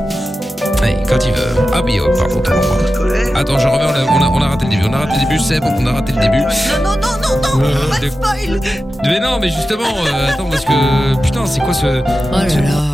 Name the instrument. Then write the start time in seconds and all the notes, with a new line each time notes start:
grand piano
Already playing: G2 D3 F#3 G3 E5 F#5 G5
0.13 D4
0.39 B3
0.61 G3 D5
0.86 B3
1.09 B2 C5
1.36 B3
1.56 A3 B4
1.83 B3
2.05 F#3 C5
2.30 B3
2.51 F#3 D5
2.77 B3
3.03 F#4
3.30 D4
3.55 B3 E5
3.85 D4
4.07 F2 A5
4.36 A3
4.62 G3
4.86 A3
5.10 C3 G5
5.38 A3
5.62 G2 F5
5.91 A3
6.17 G3 E5
6.46 A3
6.71 D3 D5
7.02 A3
7.29 C3 C5
7.60 C4
7.88 B3
8.18 C4
8.47 G3
8.74 C4
8.99 G3 E5
9.30 C4
9.55 G4 F5
9.86 E4
10.13 C4 G5
10.44 E4
10.66 C2 C3 A5
10.92 G3
11.16 C4
11.38 E4
11.60 G4 G5
11.84 C5
12.05 B2 F5
12.31 F3
12.54 G3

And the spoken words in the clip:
Allez, quand il veut. Ah oui, oh, pardon, autant pour moi. Attends, je remets, on a, on, a, on a raté le début. On a raté le début, Seb, on a raté le début. Non, non, non, non, pas de spoil. Mais non, mais justement, euh, attends, parce que putain, c'est quoi ce Oh là là.